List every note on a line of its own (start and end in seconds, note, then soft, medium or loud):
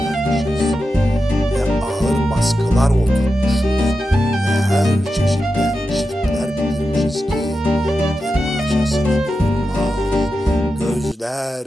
0.00 0.74 D2 medium
0.00 0.10 D3 medium
0.00 0.11 F3 medium
0.00 0.11 A#3 medium
0.00 0.11 D4 medium
0.00 0.11 G4 medium
0.00 0.15 G5 loud
0.14 0.41 F5 loud
0.25 0.36 D3 medium
0.25 0.36 F3 medium
0.25 0.36 A#3 medium
0.25 0.36 D4 medium
0.25 0.37 G4 medium
0.41 0.49 D5 medium
0.45 0.59 A#3 soft
0.45 0.58 D4 medium
0.45 0.58 G4 medium
0.45 0.62 D#5 medium
0.59 0.70 D3 medium
0.59 0.71 F3 medium
0.59 0.71 A#3 medium
0.59 0.71 D4 loud
0.59 0.71 G4 medium
0.59 0.75 D5 medium
0.73 0.83 A#4 medium
0.79 0.94 A#3 soft
0.79 0.93 D4 medium
0.79 0.94 G4 medium
0.79 1.17 C5 medium
0.94 1.79 G1 medium
0.94 1.16 D3 medium
0.94 1.16 F3 medium
0.94 1.16 A#3 medium
0.94 1.16 D4 medium
0.94 1.16 G4 medium
1.18 1.56 D5 medium
1.29 1.41 D3 medium
1.29 1.41 F3 medium
1.29 1.41 A#3 medium
1.29 1.41 D4 medium
1.29 1.42 G4 medium
1.51 1.64 A#3 soft
1.51 1.64 D4 soft
1.51 1.65 G4 medium
1.51 1.71 C5 medium
1.65 1.76 D3 medium
1.65 1.76 F3 medium
1.65 1.77 A#3 medium
1.65 1.77 D4 medium
1.65 1.77 G4 medium
1.69 1.92 A#4 medium
1.87 2.01 A#3 soft
1.87 2.01 D4 soft
1.87 2.00 G4 soft
1.87 2.03 D5 medium
2.00 2.29 D2 medium
2.00 2.22 D3 medium
2.00 2.22 F3 medium
2.00 2.22 A#3 medium
2.00 2.22 D4 medium
2.00 2.22 G4 medium
2.00 2.69 A#4 medium
2.35 2.66 A1 medium
2.35 2.47 D3 medium
2.35 2.47 F3 medium
2.35 2.47 A#3 medium
2.35 2.48 D4 medium
2.35 2.48 G4 medium
2.58 2.70 A#3 soft
2.58 2.70 D4 soft
2.58 2.71 G4 medium
2.70 3.01 A#1 medium
2.70 2.82 D3 medium
2.70 2.82 F3 medium
2.70 2.82 A#3 medium
2.70 2.82 D4 medium
2.70 2.83 G4 medium
2.93 3.07 A#3 soft
2.93 3.06 D4 soft
2.93 3.06 G4 medium
3.06 3.91 C2 medium
3.06 3.27 C3 medium
3.06 3.27 G3 medium
3.06 3.28 A#3 medium
3.06 3.28 D#4 medium
3.06 3.28 G4 medium
3.06 3.19 C5 medium
3.21 3.28 C5 medium
3.27 3.64 D5 medium
3.43 3.53 C3 medium
3.43 3.53 G3 medium
3.43 3.53 A#3 medium
3.43 3.53 D#4 medium
3.43 3.53 G4 medium
3.62 3.77 A#3 soft
3.62 3.77 D#4 medium
3.62 3.77 G4 medium
3.62 4.01 D#5 medium
3.78 3.88 C3 medium
3.78 3.88 G3 medium
3.78 3.89 A#3 medium
3.78 3.89 D#4 medium
3.78 3.89 G4 loud
3.98 4.12 A#3 soft
3.98 4.12 D#4 soft
3.98 4.12 G4 medium
3.98 4.15 G5 medium
4.11 4.96 G2 medium
4.11 4.33 C3 medium
4.11 4.33 G3 medium
4.11 4.33 A#3 medium
4.11 4.33 D#4 medium
4.11 4.33 G4 medium
4.11 4.34 A5 loud
4.33 4.68 G5 loud
4.47 4.58 C3 medium
4.47 4.58 G3 medium
4.47 4.58 A#3 medium
4.47 4.58 D#4 medium
4.47 4.58 G4 medium
4.69 4.83 A#3 soft
4.69 4.83 D#4 medium
4.69 4.83 G4 medium
4.69 4.83 F5 medium
4.84 4.94 C3 medium
4.84 4.94 G3 medium
4.84 4.94 A#3 medium
4.84 4.95 D#4 loud
4.84 4.95 G4 loud
4.84 4.93 D#5 medium
5.04 5.18 A#3 soft
5.04 5.18 D#4 soft
5.04 5.18 G4 medium
5.04 5.38 D5 medium
5.17 6.02 G1 medium
5.17 5.39 D3 medium
5.17 5.39 F3 medium
5.17 5.39 A#3 medium
5.17 5.39 D4 medium
5.17 5.39 G4 medium
5.42 5.54 F5 medium
5.54 5.65 D3 medium
5.54 5.65 F3 medium
5.54 5.65 A#3 medium
5.54 5.65 D4 medium
5.54 5.65 G4 medium
5.54 5.74 F5 loud
5.74 5.88 A#3 soft
5.74 5.87 D4 medium
5.74 5.88 G4 medium
5.74 5.88 D#5 medium
5.88 5.99 D3 medium
5.88 5.99 F3 medium
5.88 5.99 A#3 medium
5.88 5.99 D4 medium
5.88 6.00 G4 medium
5.88 6.09 D5 medium
6.09 6.23 A#3 soft
6.09 6.23 D4 soft
6.09 6.23 G4 medium
6.13 6.28 F5 medium
6.23 7.08 D2 medium
6.23 6.44 D3 medium
6.23 6.44 F3 medium
6.23 6.44 A#3 medium
6.23 6.44 D4 medium
6.23 6.44 G4 medium
6.23 6.95 D5 medium
6.57 6.69 D3 medium
6.57 6.69 F3 medium
6.57 6.69 A#3 medium
6.57 6.69 D4 medium
6.57 6.69 G4 medium
6.79 6.93 A#3 soft
6.79 6.93 D4 medium
6.79 6.93 G4 medium
6.93 7.04 D3 medium
6.93 7.05 F3 medium
6.93 7.05 A#3 medium
6.93 7.05 D4 medium
6.93 7.05 G4 medium
7.15 7.29 A#3 soft
7.15 7.29 D4 soft
7.15 7.28 G4 medium
7.28 8.13 D#2 medium
7.28 7.50 D#3 medium
7.28 7.50 G3 medium
7.28 7.50 A#3 medium
7.28 7.50 D4 medium
7.28 7.50 G4 medium
7.28 7.40 A4 medium
7.53 7.90 A#4 medium
7.64 7.75 D#3 medium
7.64 7.75 G3 medium
7.64 7.75 A#3 medium
7.64 7.76 D4 medium
7.64 7.76 G4 medium
7.84 7.98 A#3 soft
7.84 7.98 D4 soft
7.84 7.98 G4 medium
7.84 8.22 D5 loud
7.98 8.10 D#3 medium
7.98 8.10 G3 medium
7.98 8.10 A#3 medium
7.98 8.10 D4 medium
7.98 8.10 G4 medium
8.21 8.34 A#3 soft
8.21 8.34 D4 medium
8.21 8.34 G4 medium
8.21 8.38 F5 medium
8.34 9.19 D2 medium
8.34 8.55 D3 medium
8.34 8.55 A3 medium
8.34 8.55 C4 medium
8.34 8.55 F#4 medium
8.34 8.55 A4 medium
8.34 8.60 F#5 loud
8.59 8.92 D#5 loud
8.69 8.80 D3 medium
8.69 8.81 A3 medium
8.69 8.81 C4 medium
8.69 8.81 F#4 medium
8.69 8.81 A4 medium
8.91 9.04 C4 soft
8.91 9.04 F#4 medium
8.91 9.04 A4 medium
8.91 9.05 D5 medium
9.05 9.16 D3 medium
9.05 9.16 A3 medium
9.05 9.16 C4 medium
9.05 9.16 F#4 loud
9.05 9.16 A4 medium
9.05 9.30 C5 medium
9.26 9.39 C4 soft
9.26 9.40 F#4 soft
9.26 9.40 A4 medium
9.26 11.12 A#4 medium
9.40 10.25 G1 medium
9.40 9.60 D3 medium
9.40 9.61 F3 medium
9.40 9.61 A#3 medium
9.40 9.61 D4 medium
9.40 9.61 G4 medium
9.74 9.86 D3 medium
9.74 9.86 F3 medium
9.74 9.86 A#3 medium
9.74 9.86 D4 medium
9.74 9.86 G4 medium
9.97 10.11 A#3 soft
9.97 10.11 D4 soft
9.97 10.11 G4 medium
10.12 10.22 D3 medium
10.12 10.22 F3 medium
10.12 10.22 A#3 loud
10.12 10.22 D4 loud
10.12 10.22 G4 loud
10.32 10.46 A#3 soft
10.32 10.45 D4 soft
10.32 10.45 G4 medium
10.46 11.12 D2 medium
10.46 10.66 D3 medium
10.46 10.66 F3 medium
10.46 10.67 A#3 medium
10.46 10.67 D4 medium
10.46 10.67 G4 medium
10.80 10.92 D3 medium
10.80 10.92 F3 medium
10.80 10.92 A#3 medium
10.80 10.92 D4 medium
10.80 10.92 G4 medium
11.03 11.12 A#3 soft
11.03 11.12 D4 medium
11.03 11.12 G4 medium